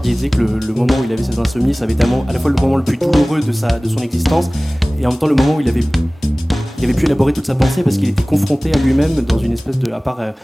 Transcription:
0.04 tine electric piano B1, open hi-hat
0.20 closed hi-hat
0.33 tine electric piano C2, kick, closed hi-hat
0.47 closed hi-hat
0.62 closed hi-hat
0.76 tine electric piano C3, closed hi-hat
0.89 kick, snare
1.17 tine electric piano C2, closed hi-hat
1.32 closed hi-hat
1.45 kick, closed hi-hat
1.60 tine electric piano C2, closed hi-hat
1.74 closed hi-hat
1.88 tine electric piano D2, closed hi-hat
2.01 tine electric piano C2, kick, snare
2.29 tine electric piano E2, open hi-hat
2.45 closed hi-hat
2.58 tine electric piano F2, kick, closed hi-hat
2.86 closed hi-hat
3.01 tine electric piano F3, closed hi-hat
3.13 kick, snare
3.28 closed hi-hat
3.42 tine electric piano A2, closed hi-hat
3.56 closed hi-hat
3.70 kick, closed hi-hat
3.85 tine electric piano A2, closed hi-hat
3.98 closed hi-hat
4.13 tine electric piano E2, closed hi-hat
4.26 tine electric piano F2, kick, snare
4.41 closed hi-hat
4.53 tine electric piano D2, open hi-hat
4.69 closed hi-hat
4.82 tine electric piano D2, kick, closed hi-hat
5.11 closed hi-hat
5.25 tine electric piano D3, closed hi-hat
5.38 kick, snare
5.66 tine electric piano D2, closed hi-hat
5.81 closed hi-hat
5.94 tine electric piano E2, kick, closed hi-hat
6.22 tine electric piano D2, closed hi-hat
6.38 tine electric piano E2, closed hi-hat
6.50 tine electric piano A2, kick, snare
6.66 snare, closed hi-hat
6.78 tine electric piano A1, open hi-hat
6.93 tine electric piano B1, closed hi-hat
7.06 tine electric piano C2, kick, closed hi-hat
7.20 closed hi-hat
7.35 closed hi-hat
7.49 tine electric piano C3, closed hi-hat
7.62 kick, snare
7.90 tine electric piano G2, closed hi-hat
8.05 closed hi-hat
8.18 kick, closed hi-hat
8.33 tine electric piano G2, closed hi-hat
8.47 closed hi-hat
8.61 tine electric piano C2, closed hi-hat
8.74 tine electric piano D2, kick, snare
8.89 snare, closed hi-hat
9.01 tine electric piano B1, open hi-hat
9.17 closed hi-hat
9.30 tine electric piano C2, kick, closed hi-hat
9.44 closed hi-hat
9.58 closed hi-hat
9.73 tine electric piano C3, closed hi-hat

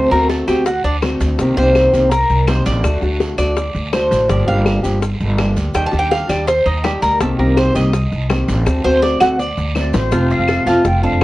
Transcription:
Already playing: upright bass D2, steel-string acoustic guitar D3 A3 C4 F#4, cuban tres C5
0.11 upright bass D2, steel-string acoustic guitar A3 C4 F#4, cuban tres A#4, high bongo, maracas
0.30 cuban tres A4, high bongo, short guiro, maracas
0.48 upright bass D2, steel-string acoustic guitar A3 C4 F#4, cuban tres G4, high bongo, short guiro, claves, maracas
0.66 cuban tres F#4, muted steel-string acoustic guitar stroke, high bongo, long guiro, maracas
0.84 upright bass D2, cuban tres D4, maracas
1.02 steel-string acoustic guitar D3 A3 C4 F#4, high bongo, low bongo, short guiro, claves, maracas
1.21 upright bass D2, high bongo, short guiro, maracas
1.38 upright bass C2, steel-string acoustic guitar C3 D#3 A#3 C4 G4, high bongo, long guiro, maracas
1.57 upright bass C2, steel-string acoustic guitar D#3 A#3 C4 G4, cuban tres C5, maracas
1.75 high bongo, short guiro, claves, maracas
1.93 upright bass C2, steel-string acoustic guitar D#3 A#3 C4 G4, short guiro, maracas
2.11 cuban tres A#4, muted steel-string acoustic guitar stroke, high bongo, long guiro, maracas
2.30 upright bass C2, maracas
2.47 steel-string acoustic guitar D#3 A#3 C4 G4, cuban tres C5, high bongo, low bongo, short guiro, claves, maracas
2.66 upright bass A1, cuban tres D5, short guiro, maracas
2.83 upright bass D2, steel-string acoustic guitar D3 A3 D4 F#4, high bongo, long guiro, claves, maracas
3.02 upright bass D2, steel-string acoustic guitar A3 D4 F#4, high bongo, maracas
3.20 high bongo, short guiro, maracas
3.38 upright bass D2, steel-string acoustic guitar A3 D4 F#4, cuban tres D5, high bongo, short guiro, claves, maracas
3.57 muted steel-string acoustic guitar stroke, high bongo, long guiro, maracas
3.75 upright bass D2, maracas
3.93 steel-string acoustic guitar D3 A3 D4 F#4, cuban tres C5, high bongo, low bongo, short guiro, claves, maracas
4.11 upright bass A1, high bongo, short guiro, maracas
4.29 upright bass G1, steel-string acoustic guitar D3 F3 A#3 D4 G4, cuban tres D5, high bongo, long guiro, maracas
4.47 upright bass G1, steel-string acoustic guitar F3 A#3 D4 G4, cuban tres F5, maracas
4.66 high bongo, short guiro, claves, maracas
4.83 upright bass G1, steel-string acoustic guitar F3 A#3 D4 G4, short guiro, maracas
5.01 muted steel-string acoustic guitar stroke, high bongo, long guiro, maracas
5.20 upright bass G1, maracas
5.38 steel-string acoustic guitar F3 A#3 D4 G4, high bongo, low bongo, short guiro, claves, maracas
5.56 upright bass D2, short guiro, maracas
5.74 upright bass D#2, steel-string acoustic guitar D#3 G3 D4 G4, cuban tres G5, high bongo, long guiro, claves, maracas
5.86 cuban tres A5
5.92 upright bass D#2, steel-string acoustic guitar G3 D4 G4, high bongo, maracas
5.99 cuban tres G5
6.11 cuban tres F5, high bongo, short guiro, maracas
6.29 upright bass D#2, steel-string acoustic guitar G3 D4 G4, cuban tres D5, high bongo, short guiro, claves, maracas
6.47 cuban tres C5, muted steel-string acoustic guitar stroke, high bongo, long guiro, maracas
6.66 upright bass D#2, cuban tres D#4, maracas
6.83 steel-string acoustic guitar D#3 G3 D4 G4, cuban tres G4, high bongo, low bongo, short guiro, claves, maracas
7.02 upright bass D2, cuban tres A#4, high bongo, short guiro, maracas
7.20 upright bass C2, steel-string acoustic guitar C3 D#3 A#3 C4 G4, cuban tres A4, high bongo, long guiro, maracas
7.38 upright bass C2, steel-string acoustic guitar D#3 A#3 C4 G4, cuban tres A#4, maracas
7.57 cuban tres C5, high bongo, short guiro, claves, maracas
7.74 upright bass C2, steel-string acoustic guitar D#3 A#3 C4 G4, cuban tres D#5, short guiro, maracas
7.93 muted steel-string acoustic guitar stroke, high bongo, long guiro, maracas
8.12 upright bass C2, maracas
8.29 steel-string acoustic guitar D#3 A#3 C4 G4, high bongo, low bongo, short guiro, claves, maracas
8.48 upright bass A1, short guiro, maracas
8.64 upright bass D2, steel-string acoustic guitar D3 A3 C4 F#4, high bongo, long guiro, claves, maracas
8.84 upright bass D2, steel-string acoustic guitar A3 C4 F#4, cuban tres C5, high bongo, maracas
9.02 cuban tres D5, high bongo, short guiro, maracas
9.20 upright bass D2, steel-string acoustic guitar A3 C4 F#4, cuban tres F#5, high bongo, short guiro, claves, maracas
9.39 cuban tres D5, muted steel-string acoustic guitar stroke, long guiro, maracas
9.58 upright bass D2, maracas
9.75 steel-string acoustic guitar D3 A3 C4 F#4, nylon-string guitar A3, flute D5, low bongo, short guiro, claves, maracas
9.94 upright bass A1, nylon-string guitar A3, flute C5, low bongo, short guiro, maracas
10.11 upright bass F1, steel-string acoustic guitar C3 F3 A3 C4 F4, cuban tres F4, high bongo, long guiro, maracas
10.30 nylon-string guitar C4, flute F5, maracas
10.39 upright bass F1
10.48 cuban tres A4, high bongo, short guiro, claves, maracas
10.66 upright bass F1, steel-string acoustic guitar F3 A3 C4 F4, cuban tres F4, nylon-string guitar F4, flute A5, short guiro, maracas
10.84 upright bass F1, nylon-string guitar C4, flute G5, muted steel-string acoustic guitar stroke, high bongo, long guiro, maracas
11.02 steel-string acoustic guitar A3 C4 F4, nylon-string guitar D4, cuban tres A4, flute F5, maracas
11.12 upright bass F1

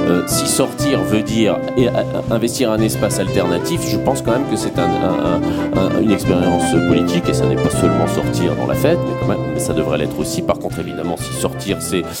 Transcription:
Already playing: tuba F2, euphonium D4, trombone section D4, trumpet section D5
0.12 french horn section A3 C4 F4, euphonium F4, trumpet section F5, snare
0.28 tuba G2, trombone section B3, euphonium E4, trumpet section E5, concert bass drum, snare
0.45 french horn section G3 B3 F4
0.61 french horn section G3 B3 F4, euphonium D4, trumpet section D5
0.78 tuba C2, trombone section C4, euphonium D4, trumpet section D5, concert bass drum, snare, crash
0.96 french horn section G3 C4 E4, snare
1.12 french horn section G3 C4 E4, snare
1.27 tuba G1, euphonium C4, trumpet section C5, concert bass drum, snare
1.44 french horn section G3 C4 E4
1.61 french horn section G3 C4 E4, snare
1.78 tuba C2, concert bass drum, snare
1.94 french horn section G3 C4 E4
2.12 french horn section G3 C4 E4
2.27 tuba G1, concert bass drum, snare
2.44 french horn section G3 C4 E4
2.60 french horn section G3 C4 E4, trumpet section E5
2.77 tuba C2, trumpet section D5, concert bass drum, snare, crash
2.94 french horn section G3 C4 E4, trumpet section C5, snare
3.10 trombone section G3 E4, french horn section G3 C4 E4, trumpet section B4, snare
3.26 tuba G1, euphonium G4, trumpet section C5, concert bass drum, snare
3.43 french horn section G3 C4 E4, trumpet section A4
3.59 french horn section G3 C4 E4, trombone section G3 E4, trumpet section B4, snare
3.75 tuba C2, euphonium E4, trumpet section C5, concert bass drum, snare
3.92 french horn section G3 C4 E4, snare
4.09 french horn section G3 C4 E4, trombone section G3 E4, trumpet section B4, snare
4.25 tuba G1, euphonium E4, trumpet section A4, concert bass drum, snare
4.42 french horn section G3 C4 E4, trumpet section G4
4.58 trombone section G3 E4, french horn section G3 C4 E4, trumpet section A4
4.74 tuba E2, euphonium D4, trumpet section G4, concert bass drum, snare, crash
4.92 french horn section G3 C4 E4, snare
5.08 trombone section G3 C4, french horn section G3 C4 E4, trumpet section B4, snare
5.24 tuba E2, trumpet section A4, concert bass drum, snare
5.40 french horn section G3 C4 E4, trumpet section G4
5.57 trombone section G3 C4, french horn section G3 C4 E4, trumpet section B4, snare
5.74 tuba E2, trumpet section C5, concert bass drum, snare
5.89 french horn section G3 C4 E4, trumpet section D5, snare
6.06 trombone section G3 C4, french horn section G3 C4 E4, trumpet section E5, snare
6.23 tuba E2, euphonium C4, trumpet section C5, concert bass drum, snare
6.40 french horn section G3 C4 E4, trumpet section G5
6.57 french horn section G3 C4 E4, trombone section G3 C4, trumpet section G5
6.74 tuba F2, trombone section A3 C4, trumpet section F5, concert bass drum, snare, crash
6.90 french horn section A3 C4 A4, trumpet section E5, snare
7.07 french horn section A3 C4 A4, trumpet section D5, snare
7.22 tuba C2, euphonium A3, trumpet section E5, concert bass drum, snare
7.40 french horn section A3 C4 A4, trumpet section C5
7.56 french horn section A3 C4 A4, trumpet section D5, snare
7.72 tuba A#1, euphonium G3, trombone section G3 A#3, trumpet section E5, concert bass drum, snare
7.90 french horn section A#3 D4 G4, snare
8.05 french horn section A#3 D4 G4, trumpet section D5, snare
8.21 tuba A#1, euphonium D4, trumpet section C5, concert bass drum, snare
8.39 french horn section A#3 D4 G4, trumpet section A#4
8.48 trumpet section D5
8.54 french horn section A#3 D4 G4, trumpet section D5
8.71 tuba C2, trombone section F3 A3, euphonium C4, trumpet section C5, concert bass drum, snare, crash
8.89 french horn section A3 C4 F4, snare
9.05 french horn section A3 C4 F4, snare
9.19 tuba C2, euphonium F4, concert bass drum, snare
9.37 french horn section A3 C4 F4, euphonium E4
9.54 french horn section A3 C4 F4, euphonium D4, snare
9.71 tuba C2, trombone section E3 G3, euphonium E4, concert bass drum, snare
9.87 french horn section G3 C4 E4, euphonium C4
10.03 french horn section G3 C4 E4, euphonium D4
10.20 tuba G1, euphonium E4, concert bass drum, snare
10.36 french horn section G3 C4 E4
10.53 french horn section G3 C4 E4, euphonium D4
10.69 tuba F2, trumpet section F5, concert bass drum, snare, crash
10.86 french horn section A3 C4 F4
11.02 trombone section F3 A3, french horn section A3 C4 F4, trumpet section E5, snare
11.19 tuba C2, trumpet section D5, concert bass drum, snare
11.35 french horn section A3 C4 F4, trumpet section C5
11.51 trombone section F3 A3, french horn section A3 C4 F4, trumpet section D5
11.68 tuba E2, trumpet section E5, concert bass drum, snare
11.83 french horn section A3 C#4 G4, snare
12.00 trombone section G3 A3, french horn section A3 C#4 G4, trumpet section E5, snare

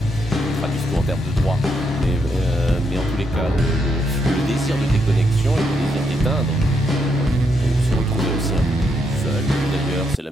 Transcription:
Already playing: picked electric bass A1, distorted electric guitar A2
0.07 open hi-hat
0.29 picked electric bass C#1, distorted electric guitar C#2, snare, open hi-hat
0.72 open hi-hat
0.96 picked electric bass D#1, distorted electric guitar D#2, kick, open hi-hat
1.36 picked electric bass C#1, distorted electric guitar C#2, kick, open hi-hat
1.62 snare, open hi-hat
2.03 picked electric bass B1, distorted electric guitar B2, kick, open hi-hat
2.27 open hi-hat
2.68 picked electric bass A1, distorted electric guitar A2, kick, open hi-hat
2.82 snare
2.95 snare
3.33 picked electric bass E1, distorted electric guitar E2, mid tom
3.46 floor tom
3.58 picked electric bass C#1, distorted electric guitar C#2, kick, crash
3.99 open hi-hat
4.23 picked electric bass C#2, distorted electric guitar C#3, snare, open hi-hat
4.66 open hi-hat
4.89 picked electric bass A1, distorted electric guitar A2, kick, open hi-hat
5.31 open hi-hat
5.55 picked electric bass C#1, distorted electric guitar C#2, snare, open hi-hat
5.97 open hi-hat
6.20 picked electric bass D#1, distorted electric guitar D#2, kick, open hi-hat
6.60 picked electric bass C#1, distorted electric guitar C#2, kick, open hi-hat
6.87 snare, open hi-hat
7.25 picked electric bass B1, distorted electric guitar B2, kick, open hi-hat
7.52 open hi-hat
7.91 picked electric bass A1, distorted electric guitar A2, kick, open hi-hat
8.17 snare, open hi-hat
8.57 picked electric bass E1, distorted electric guitar E2, kick, open hi-hat
8.82 picked electric bass C#1, distorted electric guitar C#2, kick, open hi-hat
9.24 open hi-hat
9.47 picked electric bass C#2, distorted electric guitar C#3, snare, open hi-hat
9.90 open hi-hat

